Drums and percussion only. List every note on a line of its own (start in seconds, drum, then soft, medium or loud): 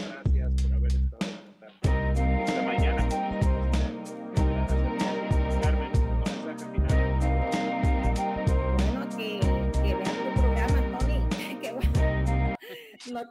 0.26 kick medium
0.58 closed hi-hat medium
0.90 closed hi-hat medium
1.21 snare loud
1.21 closed hi-hat medium
1.84 kick loud
1.84 closed hi-hat medium
1.84 shaker medium
2.15 shaker soft
2.15 shaker medium
2.47 snare loud
2.47 closed hi-hat medium
2.47 shaker medium
2.78 kick loud
2.78 shaker medium
2.78 shaker soft
2.98 shaker medium
3.10 closed hi-hat medium
3.10 shaker medium
3.42 kick loud
3.42 closed hi-hat medium
3.42 shaker medium
3.73 snare loud
3.73 closed hi-hat medium
3.73 shaker medium
4.06 shaker medium
4.36 kick loud
4.36 closed hi-hat loud
4.36 shaker medium
4.68 shaker soft
4.68 shaker medium
4.99 snare loud
4.99 closed hi-hat medium
4.99 shaker medium
5.31 kick medium
5.31 shaker medium
5.31 shaker soft
5.51 shaker medium
5.63 kick loud
5.63 closed hi-hat medium
5.63 shaker medium
5.94 kick loud
5.94 closed hi-hat medium
5.94 shaker medium
6.26 snare loud
6.26 closed hi-hat medium
6.26 shaker medium
6.58 shaker medium
6.89 kick loud
6.89 closed hi-hat loud
6.89 shaker medium
7.21 shaker soft
7.21 shaker medium
7.52 snare loud
7.52 closed hi-hat medium
7.52 shaker medium
7.83 kick loud
7.83 shaker medium
7.83 shaker soft
8.04 shaker medium
8.16 closed hi-hat medium
8.16 shaker medium
8.47 kick loud
8.47 closed hi-hat medium
8.47 shaker medium
8.79 snare loud
8.79 closed hi-hat medium
8.79 shaker medium
9.11 shaker medium
9.42 kick loud
9.42 closed hi-hat loud
9.42 shaker medium
9.74 closed hi-hat medium
9.74 shaker soft
9.74 shaker medium
10.05 snare loud
10.05 closed hi-hat medium
10.05 shaker medium
10.36 kick loud
10.36 shaker medium
10.36 shaker soft
10.57 shaker medium
10.68 kick loud
10.68 closed hi-hat medium
10.68 shaker medium
11.00 closed hi-hat medium
11.00 shaker medium
11.31 snare loud
11.31 closed hi-hat medium
11.31 shaker medium
11.63 shaker medium
11.95 kick loud
11.95 closed hi-hat loud
11.95 shaker medium
12.26 shaker soft
12.26 shaker medium